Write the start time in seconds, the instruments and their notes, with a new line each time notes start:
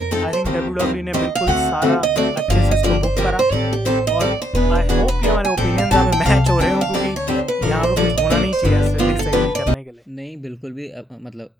Already playing: upright bass F2
0.00 steel-string acoustic guitar A#4
0.11 steel-string acoustic guitar F3 C4 D#4 A4
0.33 steel-string acoustic guitar C5
0.44 upright bass D#2, steel-string acoustic guitar D#3 G3 A#3 C4 D#4 G4 A#4 C5
0.79 steel-string acoustic guitar D#3 G3 A#3 C4 D#4 G4 A#4 C5
1.13 steel-string acoustic guitar D#3 G3 A#3 C4 D#4 G4 A#4 C5 D#5
1.35 steel-string acoustic guitar F5
1.46 upright bass D2, steel-string acoustic guitar D3 A3 C4 F#4 A4 F#5
1.82 steel-string acoustic guitar D3 A3 C4 F#4 A4
2.03 steel-string acoustic guitar D#5
2.16 steel-string acoustic guitar D3 A3 C4 F#4 A4 D5
2.37 steel-string acoustic guitar D#5
2.48 upright bass G1, steel-string acoustic guitar D3 F3 A#3 D4 G4 F5
2.71 steel-string acoustic guitar D#5
2.83 steel-string acoustic guitar D3 F3 A#3 D4 G4 D5
3.03 steel-string acoustic guitar C5
3.17 steel-string acoustic guitar D3 F3 A#3 D4 G4 A#4
3.39 steel-string acoustic guitar C5
3.50 upright bass A1, steel-string acoustic guitar D#3 G3 C4 G4 A4 D5
3.73 steel-string acoustic guitar G4
3.86 steel-string acoustic guitar D#3 G3 C4 G4 A4 C5
4.07 steel-string acoustic guitar D#5
4.21 steel-string acoustic guitar D#3 G3 C4 G4 A4 D5
4.42 steel-string acoustic guitar C5
4.53 upright bass E1, steel-string acoustic guitar E3 B3 D4 G#4 B4
4.75 steel-string acoustic guitar D4
4.89 steel-string acoustic guitar E3 B3 D4 F#4 G#4 B4
5.08 steel-string acoustic guitar B4
5.22 steel-string acoustic guitar E3 B3 D4 G#4 A#4 B4
5.45 steel-string acoustic guitar G#5
5.57 upright bass A1, steel-string acoustic guitar D#3 G3 C4 G4 A4 G5
5.78 steel-string acoustic guitar F5
5.91 upright bass A#1, steel-string acoustic guitar D#3 G3 C4 G4 A4 A5
6.12 steel-string acoustic guitar G5
6.25 upright bass C2, steel-string acoustic guitar D#3 G3 C4 G4 A4 F5
6.46 steel-string acoustic guitar A5
6.59 upright bass D2, steel-string acoustic guitar D3 G3 C4 D4 G4 G5
6.81 steel-string acoustic guitar F5
6.94 steel-string acoustic guitar D3 G3 C4 D4 G4 D5
7.16 steel-string acoustic guitar C#5
7.28 steel-string acoustic guitar D3 G3 C4 D4 G4 C5
7.48 steel-string acoustic guitar B4
7.61 upright bass A#1, steel-string acoustic guitar D3 F3 A#3 D4 A4 A#4
7.83 steel-string acoustic guitar C5
7.96 steel-string acoustic guitar D3 F3 A#3 D4 A4 D5
8.17 steel-string acoustic guitar D#5
8.31 steel-string acoustic guitar D3 F3 A#3 D4 A4 D5
8.53 steel-string acoustic guitar C5
8.63 upright bass G1, steel-string acoustic guitar D3 F3 B3 D4 G4 B4
8.86 steel-string acoustic guitar D4
8.99 steel-string acoustic guitar D3 F3 B3 D4 F4 G4
9.19 steel-string acoustic guitar A4
9.33 steel-string acoustic guitar D3 F3 B3 D4 G4 B4
9.55 steel-string acoustic guitar D5
9.66 upright bass C2, steel-string acoustic guitar C3 G3 A#3 D#4 G4 D#5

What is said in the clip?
I think W W ने बिल्कुल सारा अच्छे से इसको बुक करा। और आई होप कि हमारे ओपिनियंस यहाँ पे मैच हो रहे हो, क्योंकि यहाँ पे कुछ होना नहीं चाहिए ऐसे डिसएग्री करने के लिए। नहीं बिल्कुल भी मतलब